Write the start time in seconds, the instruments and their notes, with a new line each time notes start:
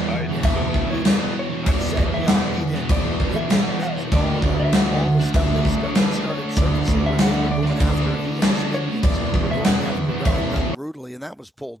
Already playing: distorted electric guitar E2 E3, picked electric bass E2, clean electric guitar F#5
0.00 distorted electric guitar B2
0.13 muted distorted electric guitar stroke
0.29 distorted electric guitar B2 E3
0.43 picked electric bass E2, clean electric guitar E5, kick, crash
0.59 distorted electric guitar B2 E3
0.74 distorted electric guitar E2 B2 E3, kick
0.90 distorted electric guitar B2 E3, clean electric guitar C#5
1.04 distorted electric guitar E2 B2 E3, clean electric guitar B4, snare, crash
1.20 distorted electric guitar B2 E3
1.39 clean electric guitar C#5
1.50 distorted electric guitar B2 E3
1.66 distorted electric guitar E2 B2 E3, picked electric bass E2, clean electric guitar D5, kick, crash
1.97 distorted electric guitar E2 B2 E3, picked electric bass E2, kick
2.04 clean electric guitar C#5
2.14 clean electric guitar E5
2.27 distorted electric guitar E2 B2 E3, clean electric guitar F#5, snare, crash
2.43 distorted electric guitar B2 E3
2.58 muted distorted electric guitar stroke
2.74 distorted electric guitar B2 E3, snare
2.89 picked electric bass E2, clean electric guitar D5, kick, crash
3.05 distorted electric guitar B2 E3
3.20 distorted electric guitar E2 B2 E3, kick
3.35 distorted electric guitar B2 E3, clean electric guitar E5
3.50 distorted electric guitar E2 B2 E3, clean electric guitar F#5, snare, crash
3.66 distorted electric guitar B2 E3
3.83 clean electric guitar C#5
3.95 distorted electric guitar B2 E3
4.11 picked electric bass D2, distorted electric guitar D3 A3 D4, clean electric guitar D5, kick, crash
4.42 picked electric bass D2, distorted electric guitar D3 A3 D4, kick
4.60 clean electric guitar E5
4.73 distorted electric guitar D3 A3 D4, clean electric guitar F#5, snare, crash
4.88 distorted electric guitar A3 D4
5.04 muted distorted electric guitar stroke
5.19 distorted electric guitar A3 D4, snare
5.34 picked electric bass D2, clean electric guitar E5, kick, crash
5.49 distorted electric guitar A3 D4
5.65 distorted electric guitar D3 A3 D4, kick
5.81 distorted electric guitar A3 D4, clean electric guitar C#5
5.95 distorted electric guitar D3 A3 D4, clean electric guitar B4, snare, crash
6.10 distorted electric guitar A3 D4
6.29 clean electric guitar C#5
6.40 distorted electric guitar A3 D4
6.56 picked electric bass D2, distorted electric guitar D3 A3 D4, clean electric guitar D5, kick, crash
6.87 picked electric bass D2, distorted electric guitar D3 A3 D4, kick
7.06 clean electric guitar E5
7.17 distorted electric guitar D3 A3 D4, snare, crash
7.22 clean electric guitar F#5
7.32 distorted electric guitar A3 D4
7.47 muted distorted electric guitar stroke
7.51 clean electric guitar D5
7.63 distorted electric guitar A3 D4, snare
7.80 picked electric bass D2, kick, crash
7.93 distorted electric guitar A3 D4
8.09 distorted electric guitar D3 A3 D4
8.24 distorted electric guitar A3 D4
8.39 distorted electric guitar D3 A3 D4, snare, crash
8.56 distorted electric guitar A3 D4
8.74 clean electric guitar C#5
8.87 distorted electric guitar A3 D4
9.03 distorted electric guitar E2 B2 E3, picked electric bass E2, clean electric guitar D5, kick, crash
9.33 distorted electric guitar E2 B2 E3, picked electric bass E2, kick
9.51 clean electric guitar E5
9.64 distorted electric guitar E2 B2 E3, clean electric guitar F#5, snare, crash
9.78 distorted electric guitar B2 E3
9.95 muted distorted electric guitar stroke
10.08 distorted electric guitar B2 E3
10.25 picked electric bass E2, clean electric guitar E5, kick, crash
10.38 distorted electric guitar B2 E3
10.55 distorted electric guitar E2 B2 E3, kick
10.69 distorted electric guitar E3